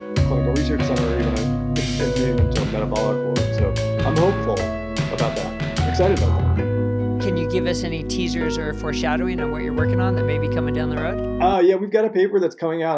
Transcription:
0.16 upright bass C#2, tine electric piano C#3 B3 F4 D#5, felt piano C#5, kick, closed hi-hat
0.56 closed hi-hat
0.78 upright bass C#2, tine electric piano C#3 B3 F4 D#5, felt piano C#5, snare
0.96 snare, closed hi-hat, shaker
1.20 snare
1.36 upright bass G#1, closed hi-hat
1.76 open hi-hat
2.00 felt piano B4
2.16 closed hi-hat
2.38 kick
2.56 snare, closed hi-hat, shaker
2.96 felt piano B4, closed hi-hat
3.36 upright bass A1, tine electric piano A3 E4 G#4 C#5, felt piano C#5, closed hi-hat
3.58 kick
3.76 felt piano C#5, closed hi-hat
3.98 upright bass A1, tine electric piano A3 E4 G#4 C#5, snare
4.16 snare, closed hi-hat, shaker
4.57 upright bass E1, felt piano E5, closed hi-hat
4.97 snare, closed hi-hat
5.18 felt piano E5, snare, closed hi-hat
5.36 closed hi-hat
5.60 snare
5.76 upright bass E1, felt piano F#5, snare, closed hi-hat, shaker
6.00 snare
6.17 upright bass E1, closed hi-hat
6.39 upright bass E1
6.56 upright bass G#1, tine electric piano G#3 B3 D#4 F#4, ambient pad G#3 B3 F#4, felt piano B4
7.20 felt piano B4
8.41 felt piano A#4
9.38 felt piano A#4
9.77 upright bass G#1, felt piano B4
10.17 felt piano B4
10.97 felt piano D#5

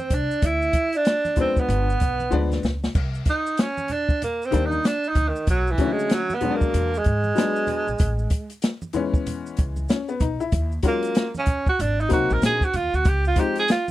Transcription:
Already playing: tenor saxophone C4, vibraphone C5
0.10 upright bass C2, tenor saxophone D4, vibraphone D5, kick, closed hi-hat, low conga, maracas
0.31 maracas
0.42 upright bass D2, tenor saxophone E4, vibraphone E5, kick, closed hi-hat, maracas
0.62 maracas
0.73 kick, closed hi-hat, high conga, maracas
0.93 tenor saxophone D4, vibraphone D5, closed hi-hat, maracas
1.05 snare, closed hi-hat, maracas
1.25 snare, high conga, maracas
1.36 upright piano F3 G#3 B3 D4, vibraphone C5, kick, closed hi-hat, low conga, maracas
1.40 tenor saxophone C4
1.56 tenor saxophone B3, vibraphone B4, kick, maracas
1.69 upright bass G1, closed hi-hat, low conga, maracas
1.90 maracas
2.00 upright bass B1, kick, closed hi-hat, maracas
2.20 high conga, maracas
2.30 upright bass D2, upright piano F3 G#3 B3 D4, high conga, maracas
2.52 snare, high conga, maracas
2.63 upright bass C#2, snare, low conga, maracas
2.84 snare, maracas
2.95 upright bass C2, kick, crash, maracas
3.15 maracas
3.25 kick, closed hi-hat, maracas
3.30 tenor saxophone D#4
3.46 maracas
3.57 tenor saxophone C#4, snare, closed hi-hat, maracas
3.77 high conga, maracas
3.88 tenor saxophone D4, closed hi-hat, low conga, maracas
4.09 kick, maracas
4.22 tenor saxophone A#3, closed hi-hat, low conga, maracas
4.42 tenor saxophone C4, maracas
4.51 upright bass D#2, upright piano D#3 G3 A#3 D4, kick, closed hi-hat, maracas
4.66 tenor saxophone D#4
4.72 high conga, maracas
4.84 tenor saxophone D4, snare, closed hi-hat, maracas
5.04 maracas
5.08 tenor saxophone D#4
5.15 upright bass D2, kick, closed hi-hat, low conga, maracas
5.28 tenor saxophone D#3
5.36 maracas
5.47 upright bass B1, tenor saxophone F#3, kick, closed hi-hat, maracas
5.67 maracas
5.71 tenor saxophone E3
5.78 upright piano C#3 F#3 A3 C#4, kick, closed hi-hat, maracas
5.84 upright piano D3
5.92 tenor saxophone G#3
5.99 maracas
6.10 tenor saxophone F#3, snare, closed hi-hat, maracas
6.30 snare, high conga, maracas
6.34 tenor saxophone B3
6.41 upright piano B2 F#3 G#3 C#4, closed hi-hat, low conga, maracas
6.50 upright piano D4
6.55 tenor saxophone A#3
6.61 kick, maracas
6.74 upright bass E2, closed hi-hat, low conga, maracas
6.94 tenor saxophone G#3, maracas
7.04 upright bass G#2, kick, closed hi-hat, maracas
7.24 high conga, maracas
7.35 upright piano F#3 G#3 B3 D4, snare, closed hi-hat, maracas
7.56 maracas
7.67 closed hi-hat, low conga, maracas
7.88 upright bass A#1, maracas
7.98 upright bass A1, kick, closed hi-hat, maracas
8.19 maracas
8.30 kick, closed hi-hat, maracas
8.50 closed hi-hat, maracas
8.62 snare, closed hi-hat, maracas
8.82 high conga, maracas
8.93 upright piano E3 G#3 B3 C#4, closed hi-hat, low conga, maracas
9.14 kick, maracas
9.27 closed hi-hat, low conga, maracas
9.46 maracas
9.57 upright bass C#2, kick, closed hi-hat, maracas
9.76 high conga, maracas
9.89 upright piano C#4, snare, closed hi-hat, maracas
10.08 upright piano B3, maracas
10.20 upright bass B1, upright piano D#4, kick, closed hi-hat, low conga, maracas
10.40 upright piano E4, maracas
10.52 upright bass D#2, kick, closed hi-hat, maracas
10.72 maracas
10.83 upright piano F#3 G#3 C#4 F4, kick, closed hi-hat, maracas
10.87 tenor saxophone A#3
11.03 closed hi-hat, maracas
11.15 snare, closed hi-hat, maracas
11.35 tenor saxophone C#4, snare, high conga, maracas
11.46 kick, closed hi-hat, low conga, maracas
11.66 tenor saxophone F#4, kick, maracas
11.79 upright bass G#1, tenor saxophone D4, closed hi-hat, low conga, maracas
12.00 tenor saxophone D#4, maracas
12.09 upright bass C2, upright piano F#3 A#3 C4 D#4, tenor saxophone F#4, kick, closed hi-hat, maracas
12.30 upright bass A#1, tenor saxophone A#4, high conga, maracas
12.42 upright bass A#1, tenor saxophone G#4, snare, closed hi-hat, maracas
12.61 tenor saxophone F#4, kick, maracas
12.74 upright bass D#2, tenor saxophone F4, closed hi-hat, low conga, maracas
12.93 upright bass D2, tenor saxophone F#4, maracas
13.05 upright bass C#2, tenor saxophone G4, kick, closed hi-hat, maracas
13.25 tenor saxophone F4, maracas
13.36 upright piano F3 G#3 C4 D#4, tenor saxophone G4, kick, closed hi-hat, maracas
13.56 tenor saxophone G#4, closed hi-hat, maracas
13.68 tenor saxophone F4, snare, closed hi-hat, maracas

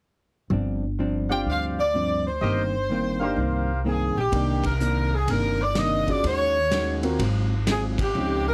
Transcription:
0.50 upright bass G1, hollow-body jazz guitar G2 F3 C4 D4
0.99 hollow-body jazz guitar G2 F3 C4 D4
1.29 grand piano C4 D4 F4 G4, trumpet section G4 C5 D5 F5, saxophone section G5
1.46 upright bass D2, hollow-body jazz guitar G2 F3 C4 D4
1.50 saxophone section F5
1.80 saxophone section D5
1.94 hollow-body jazz guitar G2 F3 C4 D4
2.27 saxophone section C5
2.41 upright bass G1, hollow-body jazz guitar G2 D#3 A#3, trumpet section G4 A#4 C5 D#5
2.45 hollow-body jazz guitar C4
2.89 hollow-body jazz guitar G2 D#3 A#3 C4
3.19 grand piano A#3 D4 D#4 G4, trumpet section G4 A#4 C5 F5
3.36 upright bass C2, hollow-body jazz guitar G2 D#3 A#3 C4
3.84 hollow-body jazz guitar G2 D#3 A#3 C4, saxophone section G#4
4.16 upright bass A#1, saxophone section G4
4.32 upright bass C2, hollow-body jazz guitar C3 D#3 A#3 D4, grand piano A#3 D4 D#4 G4, kick, ride
4.64 saxophone section A#4, kick, ride
4.80 hollow-body jazz guitar C3 D#3 A#3 D4, hi-hat pedal
5.14 saxophone section G#4
5.27 upright bass G1, hollow-body jazz guitar C3 D#3 A#3, saxophone section A#4, kick, ride
5.32 hollow-body jazz guitar D4
5.62 saxophone section D5
5.75 hollow-body jazz guitar C3 D#3 A#3 D4, saxophone section D#5, snare, hi-hat pedal, ride
6.07 grand piano C#4 F4 F#4 G#4, saxophone section D5, kick, ride
6.23 upright bass D#2, hollow-body jazz guitar D#3 G#3 C#4 F#4, saxophone section C#5, kick, ride
6.71 hollow-body jazz guitar D#3 G#3 C#4 F#4, snare, hi-hat pedal, ride
7.03 grand piano C4 F4 F#4 A#4, ride
7.19 upright bass G#1, hollow-body jazz guitar G#2 F#3 C4 F4, kick, ride
7.67 hollow-body jazz guitar G#2 F#3 C4 F4, saxophone section G#4, snare, hi-hat pedal, ride
7.98 saxophone section G4, kick, ride
8.15 upright bass C#2, hollow-body jazz guitar C#3 F3 C4 D#4
8.48 saxophone section A#4

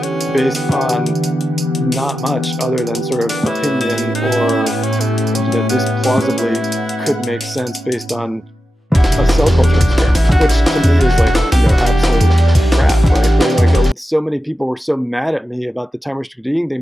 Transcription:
Already playing: hollow-body jazz guitar D3 E3 G4 F#5, analog synth pad D3 E3 B3 G4 F#5
0.03 tenor saxophone C#4, closed hi-hat
0.21 closed hi-hat, tambourine
0.38 tenor saxophone B3, closed hi-hat
0.55 tenor saxophone B3, open hi-hat, tambourine
0.69 hollow-body jazz guitar E3 D4, closed hi-hat
0.73 hollow-body jazz guitar G4 F#5
0.81 tambourine
0.89 closed hi-hat, tambourine
1.06 closed hi-hat
1.15 tambourine
1.24 closed hi-hat, tambourine
1.41 closed hi-hat
1.58 closed hi-hat, tambourine
1.75 closed hi-hat
1.92 open hi-hat, tambourine
2.09 closed hi-hat
2.18 tambourine
2.26 closed hi-hat, tambourine
2.44 closed hi-hat
2.52 tambourine
2.61 closed hi-hat, tambourine
2.78 closed hi-hat
2.87 tambourine
2.95 closed hi-hat, tambourine
3.12 closed hi-hat
3.21 tambourine
3.29 tenor saxophone D4, open hi-hat, tambourine
3.43 analog synth pad A2 C#4 E4 G4, hollow-body jazz guitar A3 G4, tenor saxophone E4, closed hi-hat
3.47 hollow-body jazz guitar B4 C#5
3.55 tambourine
3.63 closed hi-hat, tambourine
3.81 tenor saxophone E4, closed hi-hat
3.90 tambourine
3.98 closed hi-hat, tambourine
4.15 tenor saxophone E4, closed hi-hat
4.32 closed hi-hat, tambourine
4.49 closed hi-hat
4.66 tenor saxophone B3, open hi-hat, tambourine
4.84 tenor saxophone C#4, closed hi-hat
4.93 tambourine
5.01 tenor saxophone A3, closed hi-hat, tambourine
5.18 closed hi-hat
5.27 tambourine
5.35 tenor saxophone C#4, closed hi-hat, tambourine
5.52 closed hi-hat
5.69 tenor saxophone B3, closed hi-hat, tambourine
5.86 closed hi-hat
6.04 tenor saxophone D4, open hi-hat, tambourine
6.18 hollow-body jazz guitar A3 G4, tenor saxophone C#4, analog synth pad F#5, closed hi-hat
6.22 hollow-body jazz guitar B4 C#5
6.30 tambourine
6.38 tenor saxophone E4, closed hi-hat, tambourine
6.55 closed hi-hat
6.64 tambourine
6.72 closed hi-hat, tambourine
6.89 closed hi-hat
7.06 closed hi-hat, tambourine
7.23 closed hi-hat
7.41 open hi-hat, tambourine
7.58 closed hi-hat
7.67 tambourine
7.75 closed hi-hat, tambourine
7.92 closed hi-hat
8.01 tambourine
8.09 closed hi-hat, tambourine
8.92 808-style bass E1, hollow-body jazz guitar E3 D4, analog synth pad G3 D4 F#5, tenor saxophone E4, kick, closed hi-hat, ride, impact
8.96 hollow-body jazz guitar G4 F#5
9.04 snare, tambourine
9.12 closed hi-hat, ride, tambourine
9.29 snare, closed hi-hat, ride
9.38 snare, tambourine
9.46 808-style bass E2, snare, closed hi-hat, ride, tambourine
9.55 snare
9.63 tenor saxophone D4, closed hi-hat, ride
9.73 snare
9.81 808-style bass B1, kick, closed hi-hat, ride, tambourine
9.90 snare
9.98 snare, closed hi-hat, ride
10.07 kick, ride
10.15 808-style bass A1, tenor saxophone E4, snare, open hi-hat, ride, tambourine
10.24 snare
10.29 hollow-body jazz guitar E3 D4, tenor saxophone F#4, kick, closed hi-hat, ride
10.33 hollow-body jazz guitar G4 F#5
10.41 snare, tambourine
10.49 tenor saxophone E4, snare, closed hi-hat, ride, tambourine
10.59 ride
10.66 snare, closed hi-hat, ride
10.75 snare, tambourine
10.83 808-style bass E2, closed hi-hat, ride, tambourine
11.00 808-style bass E1, tenor saxophone F#4, closed hi-hat, ride
11.09 snare
11.18 kick, closed hi-hat, ride, tambourine
11.27 snare
11.35 tenor saxophone A4, snare, closed hi-hat, ride
11.52 808-style bass B1, tenor saxophone G4, snare, open hi-hat, ride, tambourine
11.66 808-style bass E1, hollow-body jazz guitar E3 D4, tenor saxophone F#4, analog synth pad G4, kick, closed hi-hat, ride
11.70 hollow-body jazz guitar G4 F#5
11.78 snare, tambourine
11.86 tenor saxophone G4, closed hi-hat, ride, tambourine
12.03 snare, closed hi-hat, ride
12.13 snare, tambourine
12.20 808-style bass E2, closed hi-hat, ride, tambourine
12.30 snare
12.38 closed hi-hat, ride
12.47 snare
12.55 808-style bass B1, kick, snare, closed hi-hat, open hi-hat, tambourine
12.63 ride
12.72 snare, closed hi-hat, ride
12.81 kick, ride
12.89 808-style bass A1, snare, open hi-hat, ride, tambourine
13.03 hollow-body jazz guitar E3 D4, kick, closed hi-hat, ride
13.07 hollow-body jazz guitar G4 F#5
13.15 snare, tambourine
13.23 snare, closed hi-hat, ride, tambourine
13.32 ride
13.40 snare, closed hi-hat, ride
13.49 snare, tambourine
13.57 808-style bass E2, closed hi-hat, ride, tambourine
13.67 snare
13.75 808-style bass E1, closed hi-hat, ride
13.84 snare, tambourine

